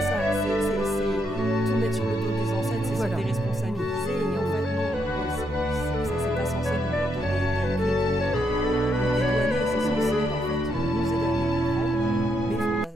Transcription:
Already playing: F#1 F#2 D4 A4 D5 F#5
0.18 G1 G2 D4 B4 C#5 E5
0.34 B4
0.47 A4
0.77 D4 G4 B4 E5
1.24 F#4
1.37 A1 A2 C#4 F#4 A4 C#5 A5
1.98 G2 C#4 E4 A4 A5
2.28 A2
2.59 B2
2.88 C#3
3.18 B2
3.62 A2
3.76 F#1 F#2 C#4 F#4 A4 A5
4.06 G#4
4.34 C#4 A4 A5
4.65 C#5
4.93 D2 D4 F#4 B4 F#5
5.37 A4
5.50 D4 B4 F#5
5.94 A4
6.07 E1 E2 D4 G#4 B4 E5
6.36 B4
6.65 B3 C#5
6.92 D5
7.20 F#1 F#2 A3 C#4 F#4 C#5 A5
7.64 B4
7.78 C#4 F#4 A4 A5
8.21 C#5
8.34 B1 B2 B3 D4 F#4 G#4 B5
8.64 A4
8.92 D4 F#4 B4 B5
9.22 C#5
9.50 D2 D4 F#4 B4 B5
9.97 A4
10.11 G#4
10.42 F#4
10.71 E1 E2 C#4 E4 A5
11.35 E2
11.66 F#2
11.96 G#2 B3 E4 G#5
12.27 A2
12.58 G#2 E4 G#4

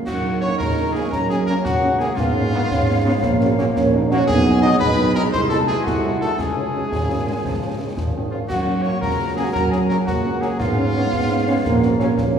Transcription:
0.05 F#2 D#4 F#4 F#5, concert bass drum, snare, crash
0.24 A#3 C#4
0.41 C#3 A#3 C#4 C#5 C#6
0.58 C#2 A#4 A#5, concert bass drum, snare
0.78 A#3 C#4
0.92 C#3 A#3 C#4 G#4 G#5
1.09 F#2 C#4 A#4 A#5, concert bass drum, snare
1.29 A#3 C#4 G#4 G#5, snare
1.46 C#3 A#3 C#4 A#4 A#5, snare
1.64 C#2 F#4 F#5, concert bass drum, snare
1.83 A#3 C#4
1.99 C#3 A#3 C#4 G#4 G#5, snare
2.15 G#2 B3 F4 F5, concert bass drum, snare, crash
2.35 G#3 A#3 B3 C#4
2.52 C#3 G#3 B3 C#4
2.69 G#2 C#4, concert bass drum, snare
2.87 G#3 B3 C#4
3.04 C#3 G#3 B3 C#4
3.22 A#1 A#3, concert bass drum, snare
3.40 F#3 A#3 C#4, snare
3.57 F#3 A#3 C#4, snare
3.75 A#1 C#4, concert bass drum, snare
3.92 F#3 A#3 C#4 D#4
4.10 F#3 A#3 C#4 F#4 F#5, snare
4.27 B1 B3 G#4 G#5, concert bass drum, snare, crash
4.46 D#3 G#3 D#4
4.62 D#3 G#3 D#4 D#5 D#6
4.79 B1 G#3 B4 B5, concert bass drum, snare
4.99 D#3 G#3 D#4
5.15 D#3 G#3 D#4 A#4 A#5
5.32 C2 C5 C6, concert bass drum, snare
5.49 F#3 A3 D#4 A4 A5, snare
5.67 D#3 F#3 A3 D#4 G#4 G#5, snare
5.84 C2 A3 F#4 F#5, concert bass drum, snare
6.03 F#3 A3 D#4
6.21 D#3 F#3 A3 D#4 A4 A5, snare
6.38 C#2 G#3 G#4 G#5, concert bass drum, snare, crash
6.56 F#3 G#3 C#4
6.74 F#3 G#3 C#4
6.91 G#1 C#3, concert bass drum, snare
7.09 F#3 G#3 C#4
7.26 F#3 G#3 C#4
7.43 C#2 F3, concert bass drum, snare
7.61 F3 G#3 C#4
7.79 D#3 F3 G#3 C#4
7.97 G#1 F3, concert bass drum, snare
8.15 D#3 F3 G#3 C#4
8.31 F3 G#3 C#4 F4 F5
8.48 F#2 F#4 F#5, concert bass drum, snare, crash
8.67 A#3 C#4
8.82 F#3 A#3 C#4 C#5 C#6
9.01 C#2 F#3 A#4 A#5, concert bass drum, snare
9.18 A#3 C#4
9.36 F#3 A#3 C#4 G#4 G#5
9.52 F#2 A#4 A#5, concert bass drum, snare
9.71 A#3 C#4 G#4 G#5, snare
9.88 F#3 A#3 C#4 A#4 A#5, snare
10.05 C#2 A#3 F#4 F#5, concert bass drum, snare
10.23 A#3 C#4
10.40 F#3 A#3 C#4 G#4 G#5, snare
10.59 G#2 B3 F4 F5, concert bass drum, snare, crash
10.76 G#3 B3 C#4
10.94 G#3 B3 C#4
11.11 G#2, concert bass drum, snare
11.29 G#3 B3 C#4
11.47 G#3 B3 C#4
11.64 A#1 A#3, concert bass drum, snare
11.82 F#3 A#3 C#4, snare
11.99 F#3 A#3 C#4, snare
12.17 A#1 C#4, concert bass drum, snare
12.34 F#3 A#3 C#4

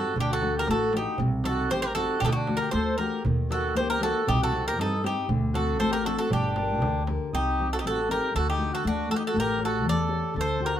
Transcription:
Already playing: G3 C4 D#4 F#4 G4 A4
0.16 D2 D3, darbuka dum
0.20 D4 G4
0.30 F#4 A4
0.42 A3 D4 F#4, darbuka tek
0.55 G4, darbuka tek
0.59 A#4
0.67 A1 A3 F#4 A4, darbuka tek
0.93 A3 D4 F#4 G4, darbuka tek
0.97 D#4
1.18 C2 C3, darbuka dum
1.43 C4 D#4 G4 A4, darbuka tek
1.48 F#4
1.70 A1 G3 G4 C5, darbuka tek
1.82 G4 A#4
1.95 C4 D#4 F#4 G4 A4, darbuka tek
2.20 D2 D3 D4 G4, darbuka dum
2.25 D#4 F#4 G4 A4
2.32 D4 F#4, darbuka tek
2.47 A3 D4 F#4, darbuka tek
2.57 A#4
2.61 G4
2.71 D2 A3 A4 C5, darbuka tek
2.98 A3 D4 F#4 G4 A#4, darbuka tek
3.12 darbuka tek
3.25 D#2 D#3, darbuka dum
3.49 A#3 D#4 F#4 G4 A4, darbuka tek
3.75 C#2 A#3 G4 C5, darbuka tek
3.90 G4 A#4
4.01 A#3 D#4 F#4 G4 A4, darbuka tek
4.27 C2 C3 D#4 G4, darbuka dum
4.42 F#4 A4
4.52 C4 D#4 G4, darbuka tek
4.66 G4 A#4, darbuka tek
4.78 G2 G3 D#4 A4, darbuka tek
5.03 C4 D#4 G4, darbuka tek
5.29 D2 D3, darbuka dum
5.54 C4 D4 F#4 A4, darbuka tek
5.68 darbuka tek
5.79 A1 A3 A4 C5, darbuka tek
5.91 G4 A#4
6.03 C4 D4 F#4 A4, darbuka tek
6.08 F#4
6.19 F#4 A4
6.30 G1 G3 D4 G4, darbuka dum
6.43 darbuka tek
6.56 D4 G4 A#4, darbuka tek
6.69 darbuka tek
6.82 D2 D3, darbuka tek
7.07 D4 G4 A#4, darbuka tek
7.33 C2 C3 D#4 G4
7.60 C4 D#4 G4
7.73 F#4 A4
7.79 D#4 G4
7.84 A1 G3 A4
7.89 F#4
8.09 C4 D#4 G4 A#4
8.34 D2 D3 F#4 A4
8.49 D#4 G4
8.59 A3 D4 F#4
8.73 F#4 A4
8.85 D2 A3 D4 F#4
9.09 A3 D4 F#4 A4
9.16 D#4 G4
9.27 F#4 A4
9.34 A1 A3
9.39 G4 A#4
9.58 G4 A4 C#5
9.64 F#4 A4
9.84 E2 E3
9.89 A4 D5
10.08 G4 A4 C#5
10.34 D2 D3 A4
10.41 C5
10.60 D4 F#4 G4 A4
10.66 A#4
10.75 F#4

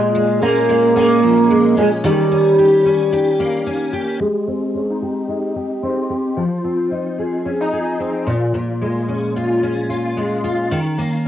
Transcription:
Already playing: A#2 G#3
0.15 G#3
0.42 A#3 C#4
0.69 G#3
0.96 A#3 C#4
1.23 F3
1.50 G#3
1.77 G#3 C#4
2.04 D#3 G3
2.31 C#4
2.59 G4
2.85 C#4
3.12 G4
3.39 A#3
3.66 C#4
3.93 G4
4.20 G#3
4.47 C4
4.74 C#4
4.90 D#4
5.02 G4
5.28 D#4
5.56 G4
5.83 C4
6.10 G4
6.37 F3
6.64 C4
6.91 D#4
7.18 G#4
7.45 C#4
7.61 D#4
7.73 G#4
8.00 C4
8.26 A#2
8.54 A#2
8.81 G#3
9.08 C#4
9.36 F4
9.63 C#4
9.90 F4
10.17 G#3
10.44 F4
10.71 D#3
10.98 A#3

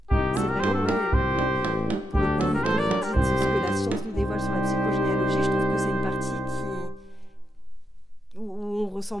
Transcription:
0.10 C2 D#4 G4, davul low
0.34 G3 D#4 F#4 A4, davul high
0.49 G4 A#4
0.60 G2 C5, davul high
0.64 G4
0.74 F#4 A4
0.84 G3 D#4 A#4
0.89 G4, davul high
1.13 C2 G4 C5, davul low
1.38 G3 D#4, davul high
1.63 A1, davul high
1.86 G3 D#4
1.90 davul high
2.13 D2 G4, davul low
2.18 D4
2.37 F#3 D4 F#4 A4
2.41 davul high
2.54 G4 A#4
2.63 A1 A4 C5, davul high
2.78 A#4 D5
2.87 F#3 D4
2.91 davul high
3.02 G4 A#4
3.13 C2 G4 C5, davul low
3.31 davul high
3.37 G3 D#4
3.42 davul high
3.56 davul high
3.65 G2, davul high
3.80 davul high
3.88 G3 D#4, davul high
4.06 davul high
4.14 C2 G3 D#4 G4 C5, davul low

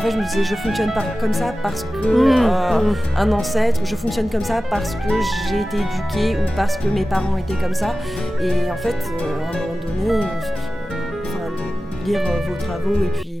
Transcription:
Already playing: E2
0.00 E5
0.20 G#5
0.31 E3 A3 D4 E4 A4 A5
0.54 F#5
0.64 A1 C#3 E3 A3 C#4 G#4
0.69 G#5
0.88 E5
0.99 C#3 E3 A3 C#4 G#4
1.04 C#5
1.14 A4
1.26 B4
1.33 C#3 E3 A3 C#4 G#4 C#5
1.57 B4
1.67 D2 D3 F#3 A3 D4 F#4 B4
1.73 A4
1.93 G4
2.02 D3 F#3 A3 D4 F#4 B4
2.06 B4
2.26 D5
2.36 D3 F#3 A3 D4 F#4 B4 C#5
2.62 A#4
2.69 D#2 D#3 F#3 B3 D#4 A4
2.74 A4
2.94 A#4
3.04 C#2 D#3 F#3 B3 D#4 A4
3.08 B4
3.28 D#5
3.38 D#2 D#3 F#3 B3 D#4 A4
3.72 E2 E3 B3 D4 G#4
4.07 E3 B3 D4 G#4
4.40 E3 B3 D4 G#4
4.44 B4
4.64 C5
4.75 A1 E3 G3 C#4 E4 A4 C#5
4.88 E5
5.00 G5
5.08 E3 G3 C#4 E4 A4 B5
5.33 A5
5.43 E3 G3 C#4 E4 A4 G5
5.67 E5
5.77 D2 D3 F#3 A3 C#4 F#4 F#5
5.99 E5
6.13 D3 F#3 A3 C#4 F#4 D5
6.33 C#5
6.47 D3 F#3 A3 C#4 F#4 B4
6.69 D5
6.80 C#2 C#3 E3 A#3 C#4 F#4
7.15 C#3 E3 A#3 C#4 F#4
7.49 C#3 E3 A#3 C#4 F#4 A#4
7.72 C#5
7.82 B1 B2 F#3 A3 D4 F#4 D5
8.04 F#4
8.16 B2 F#3 A3 D4 F#4 A4
8.38 C#5
8.49 B2 F#3 A3 D4 F#4 D5
8.72 C#5
8.84 A1 E3 G3 C#4 E4 A4 B4
9.06 E4
9.18 E3 G3 C#4 E4 G4 A4
9.39 B4
9.53 E3 G3 C#4 E4 A4 C#5
9.86 A1 C#3 E3 A3 C#4 G#4
10.09 E5
10.21 G#1 C#3 E3 A3 C#4 G#4
10.43 C#5
10.55 A1 C#3 E3 A3 C#4 G#4 B4
10.90 A#1 E3 A#3 C#4 F#4 A#4
11.12 G#4
11.23 G#1 E3 A#3 C#4 F#4 A#4
11.47 F#4
11.57 A#1 E3 A#3 C#4 F#4 A#4
11.91 B1 B2 F#3 A3 D4 F#4
12.15 D5
12.25 C#2 B2 F#3 A3 D4 F#4
12.48 B4
12.59 D2 B2 F#3 A3 D4 F#4 A4
12.83 G#4
12.94 E2 E3 B3 D4 G#4
13.19 F#4

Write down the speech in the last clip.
fait, je me disais, je fonctionne par, comme ça parce que mmh, euh, mmh. un ancêtre, je fonctionne comme ça parce que j'ai été éduquée ou parce que mes parents étaient comme ça. Et en fait, euh, à un moment donné, enfin, lire vos travaux et puis